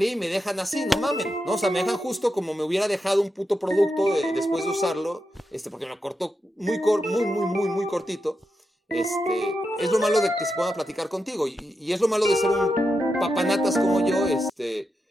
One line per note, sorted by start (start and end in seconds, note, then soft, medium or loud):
0.73 1.07 D#4 medium
1.11 1.23 A4 loud
1.25 1.58 F4 medium
1.63 1.95 F#4 medium
3.71 4.04 D#4 medium
4.06 4.19 G4 medium
4.23 4.55 E4 medium
4.58 4.92 G4 medium
6.67 7.01 D#4 medium
7.04 7.16 A4 medium
7.20 7.52 F4 medium
7.55 7.89 G4 medium
8.91 9.03 E4 medium
9.04 9.26 F4 medium
9.26 9.39 F#4 medium
9.41 9.63 G4 medium
9.64 9.77 A4 medium
9.79 10.01 B4 medium
10.02 10.14 D5 loud
10.16 10.38 F5 medium
10.38 10.72 E5 loud
12.25 12.71 G4 medium
12.25 12.77 A#4 medium
12.77 12.98 A#3 medium
12.77 13.00 D4 medium
13.00 13.12 C4 medium
13.00 13.12 E4 medium
13.14 13.27 C4 medium
13.14 13.28 F4 medium
13.27 13.36 D4 medium
13.37 13.71 C4 medium
13.37 13.75 D#4 medium
13.75 14.09 A#3 medium
13.75 14.09 D4 medium
14.12 14.50 C4 medium
14.12 14.50 D#4 medium